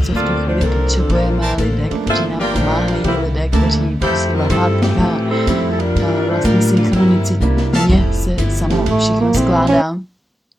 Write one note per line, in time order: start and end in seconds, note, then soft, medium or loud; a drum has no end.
0.00 0.10 C#2 medium
0.11 0.59 D2 medium
0.11 0.46 A#3 soft
0.11 0.44 C4 medium
0.11 0.46 D4 soft
0.11 0.44 F4 medium
0.11 0.47 A4 soft
0.11 0.44 A4 medium
0.11 0.47 C5 soft
0.11 0.44 D5 medium
0.11 kick soft
0.47 0.62 A3 medium
0.47 0.62 D4 medium
0.47 0.62 F4 medium
0.47 0.62 C5 medium
0.61 1.08 C2 medium
0.61 0.95 F3 medium
0.61 0.95 A#3 medium
0.61 0.95 D4 medium
0.61 0.96 A4 medium
0.61 0.95 A#4 medium
0.61 0.96 C5 medium
0.61 kick soft
0.61 hi-hat pedal soft
0.61 ride medium
0.65 0.95 C4 medium
0.93 1.11 F3 medium
0.93 1.11 C4 medium
0.93 1.11 D4 medium
0.93 1.11 A4 medium
0.93 ride soft
1.09 1.57 A#1 medium
1.09 1.41 F3 medium
1.09 1.44 A#3 soft
1.09 1.41 C4 medium
1.09 1.44 D4 soft
1.09 1.41 D4 medium
1.09 1.45 A4 soft
1.09 1.41 A#4 medium
1.09 1.45 C5 soft
1.09 kick soft
1.09 ride medium
1.42 1.53 A#4 medium
1.42 1.53 C5 medium
1.42 1.53 D5 medium
1.42 1.53 A5 medium
1.58 1.88 A1 medium
1.58 1.93 A#3 medium
1.58 1.93 D4 medium
1.58 1.93 A4 medium
1.58 1.93 C5 medium
1.58 kick soft
1.58 hi-hat pedal soft
1.58 ride medium
1.91 2.53 F3 medium
1.91 2.52 A3 medium
1.91 2.53 A#3 soft
1.91 2.53 D4 medium
1.91 muted upright bass stroke soft
1.91 ride soft
2.06 2.54 G1 medium
2.06 2.41 G2 soft
2.06 2.41 F3 soft
2.06 2.42 A#3 soft
2.06 2.22 C4 medium
2.06 2.42 D4 soft
2.06 2.23 F4 medium
2.06 2.23 A4 medium
2.06 2.22 E5 loud
2.06 kick soft
2.06 ride medium
2.39 2.55 A#3 medium
2.39 2.55 F4 medium
2.39 2.55 G4 medium
2.39 3.01 A#4 medium
2.39 3.01 D5 medium
2.39 2.55 D5 medium
2.39 3.01 F5 medium
2.39 3.01 G5 medium
2.55 3.03 A#1 medium
2.55 2.89 G2 medium
2.55 2.90 F3 medium
2.55 2.89 A3 medium
2.55 2.90 A#3 medium
2.55 2.87 D4 medium
2.55 2.90 D4 medium
2.55 2.87 F4 medium
2.55 2.89 C5 medium
2.55 kick soft
2.55 hi-hat pedal soft
2.55 ride medium
2.88 3.03 G3 medium
2.88 3.03 D4 medium
2.88 3.03 F4 medium
2.88 3.03 A#4 medium
2.88 ride soft
3.03 3.51 C2 medium
3.03 3.38 C3 soft
3.03 3.38 A#3 soft
3.03 3.20 A#3 medium
3.03 3.39 E4 soft
3.03 3.20 E4 medium
3.03 3.20 G4 medium
3.03 3.39 A4 soft
3.03 3.19 C5 medium
3.03 kick soft
3.03 ride medium
3.52 4.00 D2 medium
3.52 3.86 C3 medium
3.52 3.82 E3 medium
3.52 3.82 A3 medium
3.52 3.87 A#3 medium
3.52 3.82 A#3 soft
3.52 3.82 D4 medium
3.52 3.87 E4 medium
3.52 3.87 A4 medium
3.52 3.75 A#4 medium
3.52 3.75 D5 medium
3.52 3.75 E5 medium
3.52 3.75 A5 medium
3.52 kick soft
3.52 hi-hat pedal soft
3.52 ride medium
4.00 4.48 F2 medium
4.00 4.35 F3 soft
4.00 4.35 A3 soft
4.00 4.32 A3 medium
4.00 4.35 E4 soft
4.00 4.32 E4 medium
4.00 4.32 G4 medium
4.00 4.36 G4 soft
4.00 4.23 A4 medium
4.00 4.32 C5 loud
4.00 4.23 E5 medium
4.00 4.23 F5 medium
4.00 4.23 G5 medium
4.00 kick soft
4.00 ride medium
4.34 4.48 G3 medium
4.34 4.48 C4 medium
4.34 4.48 E4 medium
4.34 4.50 A#4 loud
4.49 4.97 G2 medium
4.49 4.84 F3 medium
4.49 4.80 G3 medium
4.49 4.84 A3 medium
4.49 4.80 C4 medium
4.49 4.80 E4 medium
4.49 4.84 E4 medium
4.49 4.85 G4 medium
4.49 4.80 A4 medium
4.49 kick soft
4.49 hi-hat pedal medium
4.49 ride medium
4.82 5.31 E3 medium
4.82 5.31 A3 medium
4.82 5.28 C4 medium
4.82 5.31 G4 medium
4.82 snare medium
4.82 ride medium
4.98 5.45 A2 medium
4.98 5.32 F3 soft
4.98 5.33 A3 soft
4.98 5.33 E4 soft
4.98 5.33 G4 soft
5.29 5.67 G3 medium
5.29 5.67 C4 medium
5.29 5.66 E4 medium
5.29 5.67 A4 loud
5.47 5.94 F2 medium
5.47 5.81 F3 medium
5.47 5.76 G3 medium
5.47 5.77 A3 medium
5.47 5.82 A3 soft
5.47 5.77 C4 medium
5.47 5.77 E4 medium
5.47 5.82 E4 medium
5.47 5.82 G4 medium
5.47 kick soft
5.47 hi-hat pedal medium
5.47 ride medium
5.71 5.80 A4 medium
5.79 6.28 G3 medium
5.79 6.27 D4 medium
5.79 6.27 F4 medium
5.79 6.28 A#4 medium
5.79 ride soft
5.95 6.29 G2 soft
5.95 6.43 G2 medium
5.95 6.30 F3 soft
5.95 6.30 A#3 soft
5.95 6.31 D4 medium
5.95 kick soft
5.95 ride medium
6.28 6.44 A3 medium
6.28 6.43 D4 medium
6.28 6.43 F4 medium
6.28 6.44 C5 loud
6.44 6.78 G2 medium
6.44 6.91 A2 medium
6.44 6.78 F3 medium
6.44 6.75 G3 medium
6.44 6.79 A#3 medium
6.44 6.76 D4 medium
6.44 6.79 D4 medium
6.44 6.76 F4 medium
6.44 6.66 A#4 medium
6.44 6.76 A#4 medium
6.44 6.66 D5 medium
6.44 6.66 F5 medium
6.44 6.66 G5 medium
6.44 kick soft
6.44 hi-hat pedal medium
6.44 ride medium
6.77 6.92 G3 medium
6.77 6.92 A#3 medium
6.77 6.92 D4 medium
6.77 6.92 F4 medium
6.77 ride soft
6.92 7.39 G2 medium
6.92 7.26 C3 soft
6.92 7.27 G3 soft
6.92 7.39 G3 medium
6.92 7.38 A#3 medium
6.92 7.27 A#3 soft
6.92 7.39 C4 medium
6.92 7.39 E4 medium
6.92 7.28 E4 medium
6.92 kick soft
6.92 ride medium
7.40 7.88 C2 medium
7.40 7.75 C3 medium
7.40 7.75 G3 medium
7.40 7.71 G3 medium
7.40 7.75 A#3 medium
7.40 7.71 A#3 medium
7.40 7.71 D4 medium
7.40 7.76 E4 medium
7.40 7.71 E4 medium
7.40 hi-hat pedal medium
7.57 snare medium
7.73 7.84 A4 medium
7.73 7.84 E5 medium
7.73 7.84 F5 medium
7.73 7.84 A5 medium
7.73 snare medium
7.89 8.36 F1 medium
7.89 8.23 F3 soft
7.89 8.19 F3 soft
7.89 8.19 G3 soft
7.89 8.19 A3 soft
7.89 8.24 A3 medium
7.89 8.19 C4 soft
7.89 8.19 E4 medium
7.89 8.24 E4 soft
7.89 8.25 G4 medium
7.89 kick medium
7.89 crash medium
8.38 8.85 G1 medium
8.38 8.72 F3 medium
8.38 8.72 A3 medium
8.38 8.72 E4 medium
8.38 8.72 G4 medium
8.38 kick soft
8.38 hi-hat pedal medium
8.38 ride medium
8.70 8.85 F3 medium
8.70 8.85 G3 medium
8.70 8.85 A3 medium
8.70 8.86 C4 medium
8.70 8.86 G4 medium
8.70 snare soft
8.70 ride soft
8.86 9.33 A1 medium
8.86 9.20 F3 soft
8.86 9.21 A3 soft
8.86 9.21 E4 soft
8.86 9.21 G4 soft
8.86 kick soft
8.86 ride medium
8.90 9.19 A3 medium
9.21 9.39 A#3 medium
9.34 9.81 A#1 medium
9.34 9.69 F3 medium
9.34 9.69 A3 medium
9.34 9.68 C4 medium
9.34 9.69 E4 medium
9.34 9.69 G4 medium
9.34 kick soft
9.34 hi-hat pedal medium
9.34 ride medium
9.67 9.83 C#4 medium
9.67 snare soft
9.67 ride soft